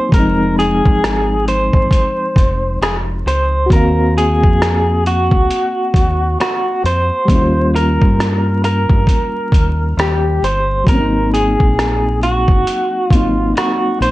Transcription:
Already playing: reed electric piano F#3 A#3 C4 D#4, clean electric guitar C5
0.09 fingered electric bass F1, reed electric piano F3 G#3, kick
0.14 reed electric piano C4, clean electric guitar A#4, closed hi-hat
0.19 reed electric piano D#4
0.59 clean electric guitar G#4, closed hi-hat
0.86 fingered electric bass G#1, kick
1.04 cross-stick, closed hi-hat
1.48 clean electric guitar C5, closed hi-hat
1.73 fingered electric bass G#1, kick
1.91 kick, closed hi-hat
2.36 fingered electric bass F1, kick, closed hi-hat
2.81 fingered electric bass F1, clean electric guitar G#4, cross-stick, closed hi-hat
3.26 fingered electric bass C#2, clean electric guitar C5, closed hi-hat
3.66 reed electric piano A#3 F#4
3.70 fingered electric bass D#2, reed electric piano C4, clean electric guitar A#4, kick, closed hi-hat
3.76 reed electric piano F5
4.18 clean electric guitar G#4, closed hi-hat
4.44 fingered electric bass F2, kick
4.62 cross-stick, closed hi-hat
5.06 clean electric guitar F#4, closed hi-hat
5.31 fingered electric bass C#2, kick
5.50 closed hi-hat
5.94 fingered electric bass D#2, kick, closed hi-hat
6.41 clean electric guitar F#4, cross-stick, closed hi-hat
6.84 fingered electric bass F2, clean electric guitar C5, closed hi-hat
7.25 fingered electric bass D#2, reed electric piano G3 A#3, kick
7.30 reed electric piano C#4, closed hi-hat
7.35 reed electric piano E4
7.42 reed electric piano F4
7.76 clean electric guitar A#4, closed hi-hat
8.02 fingered electric bass G2, kick
8.20 cross-stick, closed hi-hat
8.64 clean electric guitar A#4, closed hi-hat
8.89 fingered electric bass G2, kick
9.07 kick, closed hi-hat
9.52 fingered electric bass D#2, kick, closed hi-hat
9.97 fingered electric bass D#2, clean electric guitar G4, cross-stick, closed hi-hat
10.42 fingered electric bass G1, clean electric guitar C5, closed hi-hat
10.84 fingered electric bass G#1, reed electric piano F#3 A#3, kick
10.88 reed electric piano C4, clean electric guitar A#4, closed hi-hat
10.94 reed electric piano C#4
11.00 reed electric piano D#4
11.34 clean electric guitar G#4, closed hi-hat
11.60 fingered electric bass A#1, kick
11.79 cross-stick, closed hi-hat
12.23 clean electric guitar F#4, closed hi-hat
12.48 fingered electric bass F#1, kick
12.67 closed hi-hat
13.07 fingered electric bass G#1, reed electric piano F#3, clean electric guitar F4, kick
13.12 reed electric piano A#3 C4 D#4, closed hi-hat
13.57 clean electric guitar F#4, cross-stick, closed hi-hat
14.00 fingered electric bass A#1, clean electric guitar C5, closed hi-hat

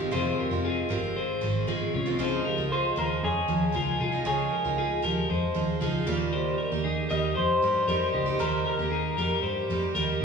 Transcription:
Already playing: clean electric guitar D#4 F4 G4
0.00 steel-string acoustic guitar D#3 G#3 C4 F4
0.11 picked electric bass F1, steel-string acoustic guitar F2 C3 D#3 G#3 C4 F4, clean electric guitar F4 G#4 C5
0.39 clean electric guitar G4 A#4
0.51 picked electric bass F1, steel-string acoustic guitar D#3 G#3 C4 F4
0.65 clean electric guitar F4 G#4
0.89 picked electric bass G1, steel-string acoustic guitar D#3 G#3 C4 F4, clean electric guitar G4 A#4
1.17 clean electric guitar G#4 C5
1.41 picked electric bass G#1, steel-string acoustic guitar D#3 G#3 C4 F4
1.67 picked electric bass G1, steel-string acoustic guitar D#3 G#3 C4 F4, clean electric guitar F4 G#4
1.94 picked electric bass C2, clean electric guitar C#4 F4
2.06 steel-string acoustic guitar D#3 G#3 C4 F4
2.19 picked electric bass C#2, steel-string acoustic guitar C#3 F3 G#3 D#4 F4, clean electric guitar G#4 C5
2.45 clean electric guitar G4 A#4
2.58 picked electric bass C#2, steel-string acoustic guitar G#3 D#4 F4
2.72 clean electric guitar F4 G#4 C5
2.96 picked electric bass D#2, steel-string acoustic guitar F3 G#3 D#4 F4, clean electric guitar G#4 A#4 C5
3.23 picked electric bass F2, clean electric guitar G#4 C#5
3.48 picked electric bass D#2, steel-string acoustic guitar F3 G#3 D#4 F4
3.72 picked electric bass C#2, steel-string acoustic guitar F3 G#3 D#4 F4, clean electric guitar F4 A#4
4.00 picked electric bass C2, clean electric guitar F4 G#4
4.12 steel-string acoustic guitar G#3 D#4 F4
4.25 picked electric bass C#2, steel-string acoustic guitar C#3 F3 G#3 D#4 F4, clean electric guitar G#4 C#5
4.52 clean electric guitar G4 A#4
4.65 picked electric bass C#2, steel-string acoustic guitar G#3 D#4 F4
4.78 clean electric guitar F4 G#4
5.02 picked electric bass D#2, steel-string acoustic guitar F3 G#3 D#4 F4, clean electric guitar G4 A#4
5.30 picked electric bass F2, clean electric guitar G#4 C5
5.54 picked electric bass D#2, steel-string acoustic guitar F3 G#3 D#4 F4
5.80 picked electric bass C#2, steel-string acoustic guitar F3 G#3 D#4 F4, clean electric guitar F4 G#4
6.06 picked electric bass D#2, steel-string acoustic guitar D#3 G3 A#3 D#4 G4, clean electric guitar A#3 F4
6.33 clean electric guitar G4 C5
6.58 clean electric guitar G4 A#4
6.72 picked electric bass D#2, steel-string acoustic guitar A#3 D#4 G4
6.84 clean electric guitar D#4 G#4
7.09 picked electric bass D#2, steel-string acoustic guitar G3 A#3 D#4 G4, clean electric guitar G4 A#4 D#5
7.35 picked electric bass F2, clean electric guitar G4 C5
7.62 picked electric bass G2, steel-string acoustic guitar G3 A#3 D#4 G4
7.88 picked electric bass F2, steel-string acoustic guitar G3 A#3 D#4 G4, clean electric guitar G4 A#4
8.13 picked electric bass C#2, clean electric guitar D#4 G4
8.26 steel-string acoustic guitar A#3 D#4 G4
8.39 picked electric bass D#2, steel-string acoustic guitar D#3 G3 A#3 D#4 G4, clean electric guitar G4 A#4 C5
8.65 clean electric guitar G4 A#4
8.79 picked electric bass D#2, steel-string acoustic guitar A#3 D#4 G4
8.91 clean electric guitar D#4 G#4
9.17 picked electric bass F2, steel-string acoustic guitar G3 A#3 D#4 G4, clean electric guitar G4 A#4
9.43 picked electric bass G2, clean electric guitar G4 C5
9.70 picked electric bass F2, steel-string acoustic guitar G3 A#3 D#4 G4
9.95 picked electric bass D#2, steel-string acoustic guitar G3 A#3 D#4 G4, clean electric guitar G4 A#4
10.21 clean electric guitar G4

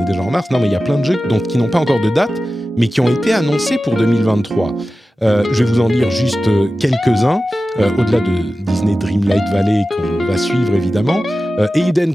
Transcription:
Already playing: tine electric piano F3 A#3 C#4 F4, electric slide guitar F5
0.50 tine electric piano F3 A#3 C#4 F4
0.55 electric slide guitar D#5
0.80 tine electric piano F3 A#3 C#4 F4
1.14 electric slide guitar A#4
1.24 tine electric piano F3 A#3 C#4 G#4
1.87 electric slide guitar A#4
2.29 tine electric piano F3 A#3 C#4 G#4
3.02 tine electric piano F3 A#3 C#4 D#4
3.07 electric slide guitar G#4
3.23 electric slide guitar A#4
3.52 electric slide guitar G#4
3.66 electric slide guitar C#5
3.91 tine electric piano F3 A#3 C#4 F4
3.96 electric slide guitar A#4
4.50 tine electric piano F3 A#3 C#4 F4
5.27 tine electric piano F#2 G#3 A#3 C#4 F4
5.45 electric slide guitar G#4
5.56 tine electric piano F#2 G#3 A#3 C#4 G#4
5.61 electric slide guitar A#4
5.90 electric slide guitar G#4
5.99 tine electric piano F#2 G#3 A#3 C#4 F4, electric slide guitar C#5
6.33 electric slide guitar A#4
6.93 electric slide guitar F#5
7.05 tine electric piano F#2 G#3 A#3 C#4 F4
7.52 electric slide guitar A4
7.78 tine electric piano F2 F#3 A3 C4 D#4
7.83 electric slide guitar F4
7.98 electric slide guitar F4
8.13 electric slide guitar F4
8.67 tine electric piano F2 F#3 A3 C4 D#4
9.26 tine electric piano F2 F#3 A3 C4 D#4
9.31 electric slide guitar F5
9.91 electric slide guitar G#4
10.03 tine electric piano F3 A#3 C#4 F4
10.20 electric slide guitar F4
10.32 tine electric piano F3 A#3 C#4 F4, electric slide guitar F4
10.50 electric slide guitar F4
10.75 tine electric piano F3 A#3 C#4 F4
11.09 electric slide guitar C#5
11.24 electric slide guitar D#5
11.80 tine electric piano F3 A#3 C#4 F4

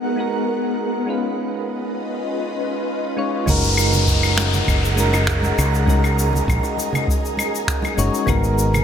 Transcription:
Already playing: synth keys G#3 B3 D#4 F#4 A#4, ambient pad B3 G#4 A#4 F#5
0.16 synth keys G#3 B3 D#4 F#4
0.20 synth keys A#4
1.06 synth keys G#3 C#4 D#4 F4, ambient pad C#4 F4 B4 D#5
1.10 synth keys B4
3.17 synth keys G#3 C#4 D#4 F4 C#5
3.46 fretless electric bass F#1, synth keys G#3 C#4 D#4 F#4 A#4, ambient pad G#4 D#5 F#5 A#5, kick, downlifter, high conga, low conga, shaker
3.64 shaker
3.77 claves, shaker
3.93 high conga, low conga, shaker
4.07 kick, shaker
4.23 claves, shaker
4.38 finger snap, high conga, shaker
4.53 low conga, shaker
4.68 fretless electric bass F#1, kick, claves, shaker
4.85 shaker
4.96 synth keys G#3 C#4 D#4 F#4 A#4, high bongo, high conga, shaker
5.13 high bongo, claves, shaker
5.27 finger snap, kick, shaker
5.42 high conga, shaker
5.58 fretless electric bass C#2, high bongo, claves, shaker
5.74 shaker
5.86 synth keys G#3 C#4 D#4 F#4 A#4, ambient pad G#5, kick, high conga, low conga, shaker
6.04 claves, shaker
6.19 shaker
6.33 high conga, low conga, shaker
6.48 fretless electric bass A#1, kick, claves, shaker
6.63 high bongo, shaker
6.77 high conga, shaker
6.93 low conga, claves, shaker
7.08 kick, shaker
7.25 shaker
7.37 high conga, claves, shaker
7.55 shaker
7.68 finger snap, kick, shaker
7.82 high bongo, high conga, claves, shaker
7.97 fretless electric bass F#1, synth keys G#3 C#4 D#4 F#4 C#5, shaker
8.14 shaker
8.26 fretless electric bass G#1, synth keys G#3 B3 D#4 F#4 A#4, ambient pad B3 F#5 A#5, kick, high conga, low conga, claves, shaker
8.44 shaker
8.58 shaker
8.73 high conga, low conga, claves, shaker

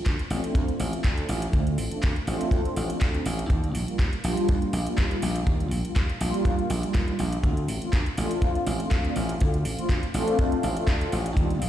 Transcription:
0.06 slap bass D2, kick, clap, closed hi-hat
0.19 closed hi-hat
0.30 slap bass A1, analog synth pad A3 C4 D4 F4, open hi-hat
0.44 closed hi-hat
0.55 slap bass D2, analog synth pad A3 C4 D4 F4, kick, closed hi-hat
0.68 closed hi-hat
0.80 slap bass A1, open hi-hat
0.92 analog synth pad A3 C4 D4 F4, muted slap bass stroke, closed hi-hat
1.04 slap bass D2, kick, clap, closed hi-hat
1.17 analog synth pad A3 C4 D4 F4, closed hi-hat
1.29 slap bass A1, open hi-hat
1.42 closed hi-hat
1.53 slap bass D2, analog synth pad A3 C4 D4 F4, kick, closed hi-hat
1.67 closed hi-hat
1.78 slap bass A1, open hi-hat
1.91 analog synth pad A3 C4 D4 F4, muted slap bass stroke, closed hi-hat
2.03 slap bass D2, kick, clap, closed hi-hat
2.16 closed hi-hat
2.26 slap bass A1, analog synth pad A3 C4 D4 F4, open hi-hat
2.41 closed hi-hat
2.51 slap bass D2, analog synth pad A3 C4 D4 F4, kick, closed hi-hat
2.65 closed hi-hat
2.76 slap bass A1, open hi-hat
2.89 analog synth pad A3 C4 D4 F4, muted slap bass stroke, closed hi-hat
3.01 slap bass D2, kick, clap, closed hi-hat
3.13 analog synth pad A3 C4 D4 F4, closed hi-hat
3.26 slap bass A1, open hi-hat
3.39 closed hi-hat
3.49 slap bass D#2, analog synth pad G3 A#3 D4 F4, kick, closed hi-hat
3.64 closed hi-hat
3.75 slap bass A#1, open hi-hat
3.87 analog synth pad G3 A#3 D4 F4, muted slap bass stroke, closed hi-hat
3.99 slap bass D#2, kick, clap, closed hi-hat
4.13 closed hi-hat
4.23 slap bass A#1, analog synth pad G3 A#3 D4 F4, open hi-hat
4.37 closed hi-hat
4.48 slap bass D#2, analog synth pad G3 A#3 D4 F4, kick, closed hi-hat
4.62 closed hi-hat
4.73 slap bass A#1, open hi-hat
4.86 analog synth pad G3 A#3 D4 F4, muted slap bass stroke, closed hi-hat
4.98 slap bass D#2, kick, clap, closed hi-hat
5.10 analog synth pad G3 A#3 D4 F4, closed hi-hat
5.22 slap bass A#1, open hi-hat
5.36 closed hi-hat
5.46 slap bass D#2, analog synth pad G3 A#3 D4 F4, kick, closed hi-hat
5.60 closed hi-hat
5.71 slap bass A#1, open hi-hat
5.84 analog synth pad G3 A#3 D4 F4, closed hi-hat
5.96 slap bass D#2, kick, clap, closed hi-hat
6.10 closed hi-hat
6.20 slap bass A#1, analog synth pad G3 A#3 D4 F4, open hi-hat
6.34 closed hi-hat
6.45 slap bass D#2, analog synth pad G3 A#3 D4 F4, kick, closed hi-hat
6.59 closed hi-hat
6.70 slap bass A#1, open hi-hat
6.83 analog synth pad G3 A#3 D4 F4, muted slap bass stroke, closed hi-hat
6.94 slap bass D#2, kick, clap, closed hi-hat
7.07 analog synth pad G3 A#3 D4 F4, closed hi-hat
7.19 slap bass A#1, open hi-hat
7.32 closed hi-hat
7.43 slap bass D2, analog synth pad A3 C4 D4 F4, kick, closed hi-hat
7.57 closed hi-hat
7.68 slap bass A1, open hi-hat
7.81 analog synth pad A3 C4 D4 F4, closed hi-hat
7.93 slap bass D2, kick, clap, closed hi-hat
8.06 closed hi-hat
8.17 slap bass A1, analog synth pad A3 C4 D4 F4, open hi-hat
8.31 closed hi-hat
8.42 slap bass D2, analog synth pad A3 C4 D4 F4, kick, closed hi-hat
8.55 closed hi-hat
8.67 slap bass A1, open hi-hat
8.80 analog synth pad A3 C4 D4 F4, muted slap bass stroke, closed hi-hat
8.91 slap bass D2, kick, clap, closed hi-hat
9.04 analog synth pad A3 C4 D4 F4, closed hi-hat
9.16 slap bass A1, open hi-hat
9.29 closed hi-hat
9.40 slap bass D2, analog synth pad A3 C4 D4 F4, kick, closed hi-hat
9.54 closed hi-hat
9.65 slap bass A1, open hi-hat
9.78 analog synth pad A3 C4 D4 F4, muted slap bass stroke, closed hi-hat
9.89 slap bass D2, kick, clap, closed hi-hat
10.03 closed hi-hat
10.14 slap bass A1, analog synth pad A3 C4 D4 F4, open hi-hat
10.28 closed hi-hat
10.38 slap bass D2, analog synth pad A3 C4 D4 F4, kick, closed hi-hat
10.52 closed hi-hat
10.63 slap bass A1, open hi-hat
10.76 analog synth pad A3 C4 D4 F4, muted slap bass stroke, closed hi-hat
10.88 slap bass D2, kick, clap, closed hi-hat
11.00 analog synth pad A3 C4 D4 F4, closed hi-hat
11.12 slap bass A1, open hi-hat
11.26 closed hi-hat
11.36 slap bass D#2, analog synth pad G3 A#3 D4 F4, kick, closed hi-hat
11.50 closed hi-hat
11.62 slap bass A#1, open hi-hat

